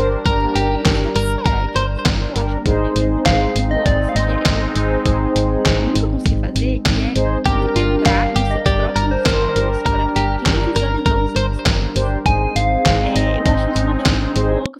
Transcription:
Already playing: fm bass G1, analog synth pad G3 D4 A#4, analog polysynth D4 G4 C5
0.25 fm bass G1, analog polysynth D4 G4 A#4, clean electric guitar A#4, kick, closed hi-hat
0.55 fm bass G1, clean electric guitar G4, closed hi-hat
0.85 fm bass G1, kick, snare, clap, closed hi-hat
1.16 fm bass G1, clean electric guitar A#4, closed hi-hat
1.46 fm bass G1, clean electric guitar A#4, kick, closed hi-hat
1.76 fm bass G1, clean electric guitar C5, closed hi-hat
2.05 fm bass G1, kick, snare, clap, closed hi-hat
2.36 fm bass G1, analog polysynth D4 G4 A#4, closed hi-hat
2.66 fm bass G#1, analog synth pad G#3 C4 D#4, analog polysynth D#4 G#4 C5, kick, closed hi-hat
2.96 fm bass G#1, closed hi-hat
3.26 fm bass G#1, soft synth lead F5, kick, snare, clap, closed hi-hat
3.56 fm bass G#1, closed hi-hat
3.71 soft synth lead D#5
3.86 fm bass G#1, soft synth lead D5, kick, closed hi-hat
4.09 soft synth lead F5
4.15 fm bass G#1, soft synth lead D#5, closed hi-hat
4.45 fm bass G#1, kick, snare, clap, closed hi-hat
4.75 fm bass G#1, analog polysynth D#4 G#4 C5, closed hi-hat
5.06 fm bass G#1, analog polysynth D#4 G#4 C5, kick, closed hi-hat
5.36 fm bass G#1, closed hi-hat
5.65 fm bass G#1, kick, snare, clap, closed hi-hat
5.95 fm bass G#1, closed hi-hat
6.26 fm bass G#1, kick, closed hi-hat
6.55 fm bass G#1, closed hi-hat
6.86 fm bass G#1, kick, snare, clap, closed hi-hat
7.16 fm bass G#1, analog polysynth D#4 G#4 C5, closed hi-hat
7.45 fm bass G1, analog synth pad G3 D4 A#4, analog polysynth D4 G4 A#4, clean electric guitar G4, kick, closed hi-hat
7.76 fm bass G1, clean electric guitar F4, closed hi-hat
8.06 fm bass G1, soft synth lead F5, kick, snare, clap, closed hi-hat
8.36 fm bass G1, clean electric guitar G4, closed hi-hat
8.51 soft synth lead D#5
8.66 fm bass G1, clean electric guitar G4, soft synth lead D5, kick, closed hi-hat
8.96 fm bass G1, clean electric guitar A#4, closed hi-hat
9.11 soft synth lead C5
9.26 fm bass G1, soft synth lead A#4, clean electric guitar C5, kick, snare, clap, closed hi-hat
9.56 fm bass G1, analog polysynth D4 G4 A#4, closed hi-hat
9.86 fm bass G1, analog polysynth D4 G4 A#4, clean electric guitar A#4, kick, closed hi-hat
10.16 fm bass G1, clean electric guitar G4, closed hi-hat
10.46 fm bass G1, kick, snare, clap, closed hi-hat
10.76 fm bass G1, clean electric guitar A#4, closed hi-hat
11.06 fm bass G1, clean electric guitar A#4, kick, closed hi-hat
11.36 fm bass G1, clean electric guitar C5, closed hi-hat
11.66 fm bass G1, kick, snare, clap, closed hi-hat
11.96 fm bass G1, analog polysynth D4 G4 C5, closed hi-hat
12.26 fm bass G#1, analog synth pad G#3 C4 D#4, analog polysynth D#4 G#4 C5, soft synth lead G#5, kick, closed hi-hat
12.56 fm bass G#1, soft synth lead F5, closed hi-hat
12.86 fm bass G#1, kick, snare, clap, closed hi-hat
13.16 fm bass G#1, soft synth lead D#5, closed hi-hat
13.46 fm bass G#1, soft synth lead D#5, kick, closed hi-hat
13.76 fm bass G#1, closed hi-hat
14.05 fm bass G#1, kick, snare, clap, closed hi-hat
14.36 fm bass G#1, analog polysynth D#4 G#4 C5, closed hi-hat

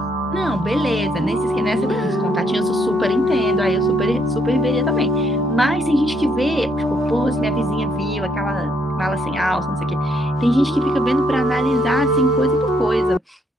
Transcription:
Already playing: synth drone D2 D3, singing bowl G3
0.71 alto flute D4
1.20 alto flute F#4
1.58 singing bowl A3
1.75 alto flute A4
2.09 alto flute G4
2.30 alto flute F#4 G4
2.42 alto flute F#4
2.79 synth drone D2 D3
3.67 singing bowl F#4
4.14 alto flute D4
6.28 alto flute D4
10.58 alto flute F#4
10.64 alto flute D#4
10.73 alto flute F#4
11.30 alto flute A4
12.68 alto flute F#4

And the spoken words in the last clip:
Não, beleza. Nesse, nessa dos contatinhos, eu super entendo. Aí eu super, super veria também. Mas tem gente que vê, tipo, pô, se minha vizinha viu aquela mala sem alça, não sei o quê. Tem gente que fica vendo para analisar, assim, coisa por coisa.